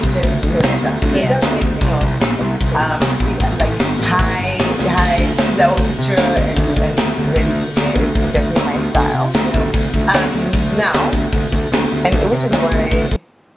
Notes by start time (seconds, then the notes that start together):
0.03 C2, kick
0.23 D2, kick, crash
0.43 D2, kick
0.63 C2, snare, crash
0.83 D2
1.02 D2, kick, crash
1.23 C2
1.41 D2, snare, crash
1.62 D2, kick
1.81 C2, kick, crash
2.01 C2, kick
2.20 A#1, snare, crash
2.41 C2
2.60 C2, kick, crash
2.80 A#1
3.00 C2, snare, crash
3.20 A#1, kick
3.40 A1, kick, crash
3.60 A1, kick
3.79 G1, snare, crash
3.99 A1
4.19 A1, kick, crash
4.39 G1
4.59 A1, snare, crash
4.79 C#2, snare
4.97 D2, kick, crash
5.18 D2, kick
5.37 D2, snare, crash
5.59 D2
5.77 D2, kick, crash
5.99 C3
6.16 D2, snare, crash
6.37 D2, kick
6.56 D2, kick, crash
6.76 D2, kick
6.97 D2, snare, crash
7.18 D2
7.36 D2, kick, crash
7.76 D2, snare, crash
7.96 D2, kick
8.15 D2, kick, crash
8.35 D2, kick
8.55 D2, snare, crash
8.76 D2
8.95 D2, kick, crash
9.14 C3
9.34 D2, snare, crash
9.54 D2, kick
9.74 D2, kick, crash
9.94 D2, kick
10.14 D2, snare, crash
10.34 D2
10.53 D2, kick, crash
10.93 D2, snare, crash
11.13 D2, kick
11.33 D2, kick, crash
11.52 D2, kick
11.72 D2, snare, crash
11.92 D2
12.12 D2, kick, crash
12.32 C3
12.51 D2, snare, crash
12.72 D2, kick
12.91 D2, kick, crash
13.11 D2, kick